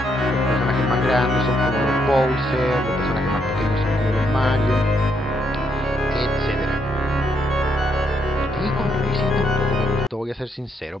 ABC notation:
X:1
M:3/4
L:1/16
Q:1/4=107
K:C#m
V:1 name="Pipe organ"
[^B,,d] [DF] ^B, [CD] F [DE] F [DG] F [Df] d [Df] | [C,c] [CE] G, [A,C] E [CD] E [CF] [F,,c] [CE] C, [D,C] | [G,,^B] [^B,D] D, [E,B,] D [B,C] D [B,E] D [B,d] B [B,d] | C,, G,, C E G c G e c G E C |
C,, C, C F A c A f c A F C | ^B,,, ^B,, G, F G d G f G d G F |]
V:2 name="Pipe organ" clef=bass
^B,,,12 | C,,8 F,,,4 | G,,,12 | C,,,12 |
C,,,12 | ^B,,,,12 |]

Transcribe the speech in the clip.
los personajes más grandes son como los Bowser, los personajes más pequeños son como los Mario, etcétera. Con Racing tampoco me gustó, voy a ser sincero.